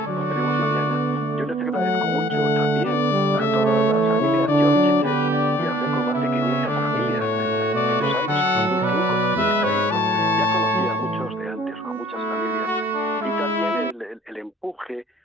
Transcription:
0.07 bass trombone D3, trombone F#3, trumpet F#4 D5
0.35 trombone B3
0.62 trombone A3
0.90 trombone B3
1.19 trombone A3
1.47 trombone B3
1.74 bass trombone F#3, trombone A3, trumpet F#5
2.03 bass trombone E3
2.30 bass trombone D3, trombone A3, trumpet F#5
2.85 bass trombone D3, trombone B3, trumpet D5
3.12 trombone G3
3.39 bass trombone C#3, trombone A3, trumpet E5
3.65 trumpet C#5
3.93 bass trombone E3, trumpet C#5
4.20 bass trombone C#3, trombone E4
4.48 bass trombone D3, trombone D4, trumpet D5
4.75 bass trombone F#3
5.03 bass trombone D3, trombone B3, trumpet G4 B4
5.31 trumpet D5
5.59 bass trombone E3, trombone B3, trumpet D4
5.86 bass trombone D3
6.13 bass trombone C#3, trumpet E4 E5
6.41 trumpet C#4
6.67 bass trombone D3, trombone A3, trumpet D4 D5
6.94 bass trombone B2
7.20 bass trombone A2, trumpet F#4 C#5
7.47 bass trombone A2
7.74 bass trombone B2, trumpet D5
8.01 bass trombone C#3, trumpet B4
8.27 bass trombone D3, trombone F#3, trumpet A4 F#5
8.55 bass trombone A2
8.81 bass trombone B2, trumpet B4 D5
9.09 bass trombone B2
9.36 bass trombone E2, trombone G#3, trumpet E5
9.64 bass trombone G#2, trumpet C#5
9.91 bass trombone A2, trombone F#3, trumpet C#5 A5
10.18 trombone E3
10.46 trombone A3
10.74 trombone F#3
11.01 trombone E3
11.29 trombone A3
11.56 trombone C#4, trumpet F#4
11.84 trombone B3
12.11 trombone A3, trumpet E4
12.66 trombone A3, trumpet F#4
12.94 trumpet D4
13.20 trombone G#3, trumpet E4
13.74 trombone B3

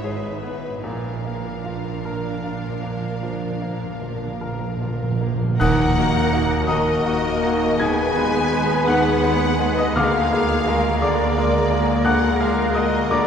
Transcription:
Already playing: double bass section G#1, cello section G#2, grand piano G#2 B3 G#4 B4, viola section D#4, violin section E5
0.04 grand piano G#4, violin section B4
0.42 grand piano B3, violin section B4
0.83 double bass section A#1, cello section A#2, grand piano A#2, timpani A#2, viola section D4, violin section A#4 F5
1.01 timpani A#2
1.09 timpani A#2
1.19 timpani A#2
1.25 timpani A#2, grand piano A#3
1.44 timpani A#2
1.53 timpani A#2
1.64 grand piano F4
1.77 timpani A#2
1.87 timpani A#2
2.05 grand piano A#4
2.11 timpani A#2
2.19 timpani A#2
2.27 timpani A#2
2.35 timpani A#2
2.44 timpani A#2, grand piano F4
2.53 timpani A#2
2.60 timpani A#2
2.69 timpani A#2
2.77 timpani A#2
2.83 timpani A#2, grand piano A#3
2.95 timpani A#2
3.01 timpani A#2
3.10 timpani A#2
3.19 timpani A#2
3.23 timpani A#2, grand piano F3
3.35 timpani A#2
3.44 timpani A#2
3.51 timpani A#2
3.60 timpani A#2, grand piano A#3
3.68 timpani A#2
3.77 timpani A#2
3.85 timpani A#2
3.93 timpani A#2
4.02 timpani A#2, grand piano F4
4.09 timpani A#2
4.18 timpani A#2
4.27 timpani A#2
4.35 timpani A#2
4.41 timpani A#2, grand piano A#4
4.52 timpani A#2
4.59 timpani A#2
4.68 timpani A#2
4.77 timpani A#2
4.81 timpani A#2, grand piano F4
4.94 timpani A#2
5.02 timpani A#2
5.10 timpani A#2
5.18 timpani A#2, grand piano A#3
5.27 timpani A#2
5.34 timpani A#2
5.42 timpani A#2
5.49 timpani A#2
5.58 double bass section D#2, grand piano D#2 D#3 F#5 D#6 F#6, timpani D#3, french horn section A#3 A#4, viola section A#3 A#4, cello section A#4, violin section F#5, concert bass drum, crash
5.98 grand piano A#3 D#4 F#4
6.33 grand piano A#3 D#4 F#4
6.66 grand piano D#2 D#3 D#5 A#5 D#6, french horn section A#3 A#4, viola section A#3 A#4, cello section F#4, violin section D#5
7.05 grand piano A#3 D#4 F#4
7.43 grand piano A#3 D#4 F#4
7.79 double bass section D#2, grand piano D#2 D#3 G#5 D#6 G#6, timpani D#3, french horn section B3 G#4, viola section B3 G#4, cello section B4, violin section G#5
8.17 grand piano G#3 D#4 B4
8.53 grand piano G#3 D#4 B4
8.88 grand piano D#2 D#3 F#5 F#6, violin section F#5
9.23 grand piano G#3 D#4 B4
9.59 grand piano G#3 D#4 B4
9.78 violin section D#5, grand piano D#5 D#6
9.95 double bass section D2, grand piano D2 D3 F5 D6 F6, viola section A#3 G#4, french horn section A#3 G#4, cello section A#4, violin section F5
10.32 grand piano G#3 F4 A#4, cello section G#4
10.67 grand piano G#3 F4 A#4, cello section A#4
11.01 grand piano D2 D3 D5 A#5 D6, viola section A#3 G#4, french horn section A#3 G#4, violin section D5
11.37 grand piano G#3 F4 A#4
11.71 grand piano G#3 F4 A#4
12.05 grand piano D2 D3 F#5 D6 F#6, violin section F#5
12.40 grand piano G#3 F4 A#4 F5 F6, violin section F5
12.74 grand piano G#3 F4 A#4 D#5 D#6, violin section D#5
13.09 grand piano D2 D3 D5 A#5 D6, viola section A#3 G#4, french horn section A#3 G#4, violin section D5

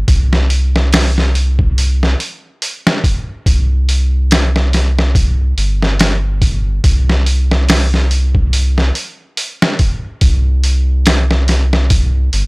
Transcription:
0.08 sub bass C2, kick, open hi-hat
0.33 snare
0.50 open hi-hat
0.76 snare
0.93 snare, open hi-hat
1.18 snare
1.35 open hi-hat
1.59 kick
1.78 open hi-hat
2.03 snare
2.20 open hi-hat
2.62 open hi-hat
2.87 snare
3.04 kick, open hi-hat
3.46 sub bass C2, kick, open hi-hat
3.89 open hi-hat
4.31 snare, open hi-hat
4.56 snare
4.73 snare, open hi-hat
4.99 snare
5.15 kick, open hi-hat
5.57 sub bass G1, open hi-hat
5.83 snare
5.99 snare, open hi-hat
6.42 kick, open hi-hat
6.84 sub bass C2, kick, open hi-hat
7.10 snare
7.26 open hi-hat
7.51 snare
7.69 snare, open hi-hat
7.94 snare
8.11 open hi-hat
8.35 kick
8.53 open hi-hat
8.78 snare
8.95 open hi-hat
9.37 open hi-hat
9.62 snare
9.79 kick, open hi-hat
10.21 sub bass C2, kick, open hi-hat
10.64 open hi-hat
11.06 snare, open hi-hat
11.31 snare
11.48 snare, open hi-hat
11.73 snare
11.90 kick, open hi-hat
12.33 sub bass G1, open hi-hat

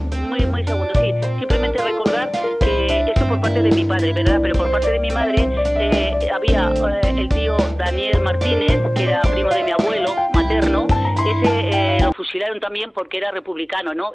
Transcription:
Already playing: analog synth bass D2
0.12 twelve-string acoustic guitar C4, closed hi-hat
0.39 analog synth bass F2, kick, snare, closed hi-hat
0.67 twelve-string acoustic guitar D4, closed hi-hat
0.95 analog synth bass A#2, grand piano D5, kick, closed hi-hat
1.22 twelve-string acoustic guitar C4, grand piano C5, closed hi-hat
1.50 analog synth bass A#1, twelve-string acoustic guitar D4, grand piano A#4, kick, closed hi-hat
1.78 twelve-string acoustic guitar F4, closed hi-hat
1.88 grand piano A4
2.06 twelve-string acoustic guitar D4, grand piano D5, snare, closed hi-hat
2.34 twelve-string acoustic guitar F4, snare, closed hi-hat
2.44 grand piano A#4
2.61 analog synth bass C2, twelve-string acoustic guitar E4, grand piano C5, kick, closed hi-hat
2.89 twelve-string acoustic guitar D4, grand piano E5, closed hi-hat
3.16 analog synth bass G2, twelve-string acoustic guitar C4, kick, closed hi-hat
3.44 grand piano E3 A#3 D4, twelve-string acoustic guitar E4, closed hi-hat
3.71 snare, closed hi-hat
3.99 twelve-string acoustic guitar E4, closed hi-hat
4.26 analog synth bass C2, grand piano E3 A#3 D4 D5, kick, closed hi-hat
4.54 analog synth bass C2, twelve-string acoustic guitar C4, kick, closed hi-hat
4.65 grand piano C5
4.82 grand piano D5, closed hi-hat
5.10 twelve-string acoustic guitar C4, closed hi-hat
5.21 grand piano E5
5.37 analog synth bass C2, grand piano C5, kick, closed hi-hat
5.57 grand piano D5
5.65 twelve-string acoustic guitar D4, closed hi-hat
5.76 grand piano E5
5.92 snare, closed hi-hat
6.12 grand piano D5
6.20 closed hi-hat
6.31 grand piano C5
6.47 analog synth bass A#1, grand piano D3 A3 C4, twelve-string acoustic guitar C4, kick, closed hi-hat
6.76 closed hi-hat
7.03 analog synth bass A#1, twelve-string acoustic guitar C4, kick, closed hi-hat
7.30 analog synth bass D2, twelve-string acoustic guitar D4, kick, closed hi-hat
7.59 snare, closed hi-hat
7.86 twelve-string acoustic guitar C4, closed hi-hat
8.13 analog synth bass F2, grand piano C5, kick, closed hi-hat
8.41 twelve-string acoustic guitar D4, snare, closed hi-hat
8.51 grand piano A#4
8.68 analog synth bass A#2, grand piano C5, kick, closed hi-hat
8.96 twelve-string acoustic guitar C4, snare, closed hi-hat
9.06 grand piano D5
9.23 analog synth bass A#1, twelve-string acoustic guitar D4, grand piano C5, kick, closed hi-hat
9.43 grand piano D5
9.51 twelve-string acoustic guitar F4, closed hi-hat
9.62 grand piano E5
9.79 twelve-string acoustic guitar D4, snare, closed hi-hat
9.99 grand piano F5
10.07 twelve-string acoustic guitar F4, closed hi-hat
10.17 grand piano G5
10.34 analog synth bass C2, twelve-string acoustic guitar E4, kick, closed hi-hat
10.62 grand piano E3 A#3 D4, twelve-string acoustic guitar D4, snare, closed hi-hat
10.89 analog synth bass G2, twelve-string acoustic guitar C4, grand piano A5, kick, closed hi-hat
11.05 grand piano A#5
11.16 twelve-string acoustic guitar E4, grand piano C6, closed hi-hat
11.45 grand piano A5, snare, closed hi-hat
11.71 twelve-string acoustic guitar E4, grand piano G5, closed hi-hat
11.88 grand piano F5
11.99 analog synth bass C2, grand piano E3 A#3 D4 G5, kick, closed hi-hat

